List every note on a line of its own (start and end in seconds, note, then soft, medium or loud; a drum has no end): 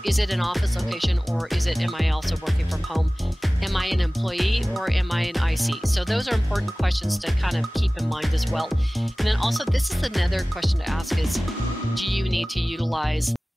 0.07 0.17 A#1 loud
0.07 kick loud
0.07 closed hi-hat soft
0.20 closed hi-hat soft
0.31 0.41 A#2 medium
0.31 open hi-hat loud
0.44 muted fingered electric bass stroke soft
0.44 closed hi-hat soft
0.55 0.81 A#1 medium
0.55 kick loud
0.55 clap loud
0.55 closed hi-hat medium
0.68 closed hi-hat soft
0.79 0.89 A#2 medium
0.79 open hi-hat loud
0.92 closed hi-hat soft
0.92 high woodblock medium
1.03 1.13 A#1 medium
1.03 kick loud
1.03 closed hi-hat soft
1.16 closed hi-hat soft
1.27 1.37 A#2 medium
1.27 open hi-hat loud
1.40 muted fingered electric bass stroke soft
1.40 closed hi-hat soft
1.51 1.70 A#1 medium
1.51 kick loud
1.51 clap loud
1.51 closed hi-hat soft
1.64 closed hi-hat soft
1.75 1.85 A#2 loud
1.75 open hi-hat loud
1.88 closed hi-hat soft
1.88 high woodblock medium
1.99 2.09 F2 medium
1.99 kick loud
1.99 closed hi-hat soft
2.12 closed hi-hat soft
2.23 2.33 F1 medium
2.23 clap medium
2.23 open hi-hat loud
2.36 muted fingered electric bass stroke soft
2.36 closed hi-hat soft
2.47 2.73 F2 medium
2.47 kick loud
2.47 clap loud
2.47 closed hi-hat soft
2.60 closed hi-hat soft
2.71 2.81 F1 medium
2.71 open hi-hat loud
2.84 closed hi-hat soft
2.84 high woodblock medium
2.95 3.05 F2 medium
2.95 kick loud
2.95 closed hi-hat soft
3.08 muted fingered electric bass stroke soft
3.08 closed hi-hat soft
3.19 3.29 F1 medium
3.19 open hi-hat loud
3.32 muted fingered electric bass stroke soft
3.32 closed hi-hat soft
3.43 3.62 F2 medium
3.43 kick loud
3.43 clap loud
3.43 closed hi-hat medium
3.56 closed hi-hat soft
3.67 3.77 F1 medium
3.67 open hi-hat loud
3.80 closed hi-hat soft
3.80 high woodblock medium
3.91 4.01 A#1 medium
3.91 kick loud
3.91 closed hi-hat soft
4.04 closed hi-hat soft
4.15 4.25 A#2 medium
4.15 open hi-hat loud
4.28 muted fingered electric bass stroke soft
4.28 closed hi-hat soft
4.39 4.65 A#1 loud
4.39 kick loud
4.39 clap loud
4.39 closed hi-hat soft
4.52 closed hi-hat soft
4.63 4.73 A#2 medium
4.63 open hi-hat loud
4.76 closed hi-hat soft
4.76 high woodblock medium
4.87 4.97 A#1 medium
4.87 kick loud
4.87 closed hi-hat soft
5.00 closed hi-hat soft
5.11 5.21 A#2 medium
5.11 open hi-hat loud
5.24 muted fingered electric bass stroke soft
5.24 closed hi-hat soft
5.35 5.54 A#1 medium
5.35 kick loud
5.35 clap loud
5.35 closed hi-hat soft
5.48 closed hi-hat soft
5.59 5.69 A#2 medium
5.59 open hi-hat loud
5.72 closed hi-hat soft
5.72 high woodblock medium
5.83 5.93 G#1 loud
5.83 kick loud
5.83 closed hi-hat medium
5.97 closed hi-hat soft
6.07 6.17 G#2 medium
6.07 clap medium
6.07 open hi-hat medium
6.20 muted fingered electric bass stroke soft
6.20 closed hi-hat soft
6.31 6.57 G#1 medium
6.31 kick loud
6.31 clap loud
6.31 closed hi-hat medium
6.44 closed hi-hat soft
6.55 6.65 G#2 medium
6.55 open hi-hat loud
6.68 closed hi-hat medium
6.68 high woodblock medium
6.79 6.89 G#1 medium
6.79 kick loud
6.79 closed hi-hat medium
6.92 muted fingered electric bass stroke soft
6.92 closed hi-hat soft
7.03 7.13 G#2 medium
7.03 open hi-hat loud
7.16 muted fingered electric bass stroke soft
7.16 closed hi-hat medium
7.27 7.46 G#1 medium
7.27 kick loud
7.27 clap loud
7.27 closed hi-hat medium
7.40 closed hi-hat soft
7.51 7.61 A#2 loud
7.51 open hi-hat loud
7.64 closed hi-hat medium
7.64 high woodblock medium
7.75 7.85 A#1 loud
7.75 kick loud
7.75 closed hi-hat medium
7.88 closed hi-hat soft
7.99 8.09 A#2 medium
7.99 open hi-hat loud
8.12 muted fingered electric bass stroke soft
8.12 closed hi-hat medium
8.23 8.49 A#1 loud
8.23 kick loud
8.23 clap loud
8.23 closed hi-hat medium
8.36 closed hi-hat soft
8.47 8.57 A#2 medium
8.47 open hi-hat loud
8.60 closed hi-hat medium
8.60 high woodblock medium
8.71 8.81 A#1 medium
8.71 kick loud
8.71 closed hi-hat medium
8.84 closed hi-hat soft
8.95 9.05 A#2 medium
8.95 open hi-hat loud
9.08 muted fingered electric bass stroke soft
9.08 closed hi-hat medium
9.19 9.38 A#1 medium
9.19 kick loud
9.19 clap loud
9.19 closed hi-hat medium
9.32 closed hi-hat soft
9.43 9.53 A#2 loud
9.43 open hi-hat loud
9.56 closed hi-hat soft
9.56 high woodblock medium
9.67 9.77 F2 loud
9.67 kick loud
9.67 closed hi-hat medium
9.80 closed hi-hat soft
9.91 10.01 F1 medium
9.91 clap medium
9.91 open hi-hat loud
10.04 muted fingered electric bass stroke soft
10.04 closed hi-hat medium
10.15 10.41 F2 loud
10.15 kick loud
10.15 clap loud
10.15 closed hi-hat medium
10.28 closed hi-hat soft
10.39 10.49 F1 medium
10.39 open hi-hat loud
10.52 closed hi-hat medium
10.52 high woodblock medium
10.63 10.73 F2 medium
10.63 kick loud
10.63 closed hi-hat medium
10.76 muted fingered electric bass stroke soft
10.76 closed hi-hat soft
10.87 10.97 F1 medium
10.87 snare medium
10.87 open hi-hat loud
11.00 muted fingered electric bass stroke soft
11.00 closed hi-hat medium
11.11 11.30 F2 medium
11.11 kick loud
11.11 snare medium
11.11 clap loud
11.11 closed hi-hat medium
11.24 snare medium
11.24 closed hi-hat soft
11.35 11.45 F1 loud
11.35 snare loud
11.35 open hi-hat loud
11.48 snare medium
11.48 closed hi-hat medium
11.48 high woodblock medium
11.59 11.69 A#1 medium
11.59 closed hi-hat soft
11.72 closed hi-hat soft
11.83 11.93 A#2 medium
11.83 open hi-hat medium
11.96 muted fingered electric bass stroke soft
11.96 closed hi-hat soft
12.07 12.32 A#1 medium
12.07 closed hi-hat soft
12.20 closed hi-hat soft
12.31 12.41 A#2 medium
12.31 open hi-hat medium
12.44 closed hi-hat soft
12.44 high woodblock medium
12.55 12.65 A#1 medium
12.55 closed hi-hat soft
12.68 closed hi-hat soft
12.79 12.89 A#2 medium
12.79 open hi-hat medium
12.92 muted fingered electric bass stroke soft
12.92 closed hi-hat soft
13.03 13.22 A#1 medium
13.03 closed hi-hat soft
13.16 closed hi-hat soft
13.27 13.36 A#2 medium
13.27 open hi-hat loud